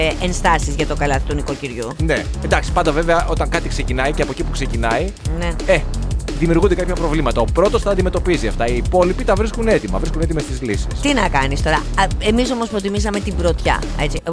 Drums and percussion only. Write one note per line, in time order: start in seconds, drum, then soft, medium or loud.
0.02 cabasa medium
0.11 snare loud
0.11 closed hi-hat loud
0.11 cabasa soft
0.28 closed hi-hat medium
0.28 cabasa soft
0.45 closed hi-hat medium
0.45 cabasa soft
0.54 closed hi-hat soft
0.62 kick loud
0.62 closed hi-hat medium
0.62 cabasa soft
0.71 cabasa medium
0.80 snare loud
0.80 closed hi-hat medium
0.88 closed hi-hat soft
0.97 closed hi-hat medium
1.05 closed hi-hat soft
1.14 kick loud
1.14 closed hi-hat medium
1.14 cabasa soft
1.31 kick medium
1.31 cross-stick soft
1.31 closed hi-hat medium
1.31 cabasa soft
1.40 cabasa medium
1.48 snare loud
1.48 closed hi-hat medium
1.48 cabasa medium
1.65 closed hi-hat medium
1.65 cabasa soft
1.82 closed hi-hat medium
1.82 cabasa soft
1.91 cross-stick soft
1.91 closed hi-hat soft
2.00 kick loud
2.00 closed hi-hat medium
2.00 cabasa soft
2.08 cabasa medium
2.17 snare loud
2.17 closed hi-hat medium
2.17 cabasa soft
2.25 kick medium
2.25 closed hi-hat soft
2.34 closed hi-hat medium
2.42 closed hi-hat soft
2.51 kick loud
2.51 closed hi-hat medium
2.51 cabasa medium
2.68 kick medium
2.68 cross-stick soft
2.68 closed hi-hat medium
2.68 cabasa soft
2.77 cabasa medium
2.85 snare loud
2.85 closed hi-hat medium
2.85 cabasa soft
3.02 closed hi-hat medium
3.02 cabasa soft
3.20 closed hi-hat medium
3.20 cabasa soft
3.28 closed hi-hat soft
3.37 kick loud
3.37 closed hi-hat medium
3.37 cabasa medium
3.45 cabasa medium
3.54 snare loud
3.54 closed hi-hat medium
3.62 closed hi-hat soft
3.71 closed hi-hat medium
3.80 closed hi-hat soft
3.88 kick loud
3.88 closed hi-hat medium
3.88 cabasa medium
4.05 cross-stick soft
4.05 closed hi-hat medium
4.05 cabasa soft
4.14 cabasa medium
4.22 snare loud
4.22 closed hi-hat medium
4.22 cabasa medium
4.40 closed hi-hat medium
4.40 cabasa soft
4.57 closed hi-hat medium
4.57 cabasa medium
4.65 cross-stick soft
4.65 closed hi-hat soft
4.74 kick loud
4.74 closed hi-hat medium
4.74 cabasa medium
4.82 cabasa medium
4.91 snare loud
4.91 closed hi-hat medium
4.91 cabasa soft
5.00 kick medium
5.00 closed hi-hat soft
5.08 closed hi-hat medium
5.17 closed hi-hat soft
5.25 kick loud
5.25 closed hi-hat medium
5.25 cabasa medium
5.42 kick medium
5.42 cross-stick soft
5.42 closed hi-hat medium
5.42 cabasa soft
5.51 cabasa medium
5.60 snare loud
5.60 closed hi-hat loud
5.60 cabasa medium
5.77 closed hi-hat medium
5.77 cabasa soft
5.94 closed hi-hat loud
5.94 cabasa medium
6.02 closed hi-hat soft
6.11 kick loud
6.11 closed hi-hat medium
6.11 cabasa medium
6.20 cabasa medium
6.28 snare loud
6.28 closed hi-hat loud
6.37 closed hi-hat soft
6.45 closed hi-hat medium
6.54 closed hi-hat soft
6.62 kick loud
6.62 closed hi-hat loud
6.62 cabasa medium
6.80 cross-stick soft
6.80 closed hi-hat medium
6.80 cabasa soft
6.88 cabasa medium
6.97 snare loud
6.97 closed hi-hat loud
6.97 cabasa medium
7.14 closed hi-hat medium
7.14 cabasa soft
7.31 closed hi-hat loud
7.31 cabasa medium
7.40 cross-stick soft
7.40 closed hi-hat soft
7.48 kick loud
7.48 closed hi-hat medium
7.48 cabasa medium
7.57 cabasa medium
7.65 snare loud
7.65 closed hi-hat loud
7.65 cabasa soft
7.74 kick medium
7.74 closed hi-hat soft
7.74 cabasa soft
7.82 cross-stick soft
7.82 closed hi-hat medium
7.91 cross-stick soft
7.91 closed hi-hat soft
8.00 kick loud
8.00 closed hi-hat loud
8.00 cabasa medium
8.17 kick medium
8.17 cross-stick soft
8.17 closed hi-hat medium
8.17 cabasa soft
8.25 cabasa medium
8.34 snare loud
8.34 closed hi-hat loud
8.34 cabasa medium
8.51 closed hi-hat medium
8.51 cabasa soft
8.68 closed hi-hat loud
8.68 cabasa soft
8.77 closed hi-hat soft
8.85 kick loud
8.85 closed hi-hat medium
8.85 cabasa medium
8.94 cabasa medium
9.02 snare loud
9.02 closed hi-hat loud
9.11 closed hi-hat soft
9.20 closed hi-hat medium
9.28 closed hi-hat soft
9.37 kick loud
9.37 closed hi-hat medium
9.37 cabasa soft
9.54 cross-stick soft
9.54 closed hi-hat medium
9.54 cabasa soft
9.62 cabasa medium
9.71 snare loud
9.71 closed hi-hat loud
9.71 cabasa medium
9.88 closed hi-hat medium
9.88 cabasa soft
10.05 closed hi-hat loud
10.05 cabasa soft
10.14 cross-stick soft
10.14 closed hi-hat soft
10.22 kick loud
10.22 closed hi-hat medium
10.22 cabasa soft
10.31 cabasa medium
10.40 snare loud
10.40 closed hi-hat medium
10.48 kick medium
10.48 closed hi-hat soft
10.57 closed hi-hat medium
10.65 closed hi-hat soft
10.74 kick loud
10.74 closed hi-hat medium
10.74 cabasa soft
10.91 kick medium
10.91 cross-stick soft
10.91 closed hi-hat medium
10.91 cabasa soft
11.00 cabasa medium
11.08 snare loud
11.08 closed hi-hat medium
11.08 cabasa medium
11.25 closed hi-hat medium
11.25 cabasa soft
11.43 closed hi-hat medium
11.43 cabasa soft
11.51 closed hi-hat soft
11.60 kick loud
11.60 closed hi-hat medium
11.60 cabasa soft
11.68 cabasa medium
11.77 snare loud
11.77 closed hi-hat medium
11.85 closed hi-hat soft
11.94 closed hi-hat medium
12.02 closed hi-hat soft
12.11 kick loud
12.11 closed hi-hat medium
12.11 cabasa soft
12.28 kick medium
12.28 cross-stick soft
12.28 closed hi-hat medium
12.28 cabasa soft
12.37 cabasa medium
12.45 snare loud
12.45 closed hi-hat medium
12.45 cabasa medium
12.62 closed hi-hat medium
12.62 cabasa soft
12.80 closed hi-hat medium
12.80 cabasa soft
12.88 cross-stick soft
12.88 closed hi-hat soft
12.97 kick loud
12.97 closed hi-hat medium
12.97 cabasa soft
13.05 cabasa medium
13.14 snare loud
13.14 closed hi-hat medium
13.14 cabasa soft
13.22 kick medium
13.22 closed hi-hat soft
13.31 closed hi-hat medium
13.40 closed hi-hat soft
13.48 kick loud
13.48 closed hi-hat medium
13.48 cabasa soft
13.65 kick medium
13.65 cross-stick soft
13.65 closed hi-hat medium
13.65 cabasa soft
13.74 cabasa medium
13.82 snare loud
13.82 closed hi-hat medium
13.82 cabasa medium
14.00 closed hi-hat medium
14.00 cabasa soft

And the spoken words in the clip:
ενστάσεις για το καλάθι του νοικοκυριού. Ναι. Εντάξει, πάντα βέβαια όταν κάτι ξεκινάει και από εκεί που ξεκινάει, Ναι. ε, δημιουργούνται κάποια προβλήματα. Ο πρώτος τα αντιμετωπίζει αυτά. Οι υπόλοιποι τα βρίσκουν έτοιμα, βρίσκουν έτοιμες τις λύσεις. Τι να κάνεις τώρα. Εμείς όμως προτιμήσαμε την πρωτιά. Έτσι.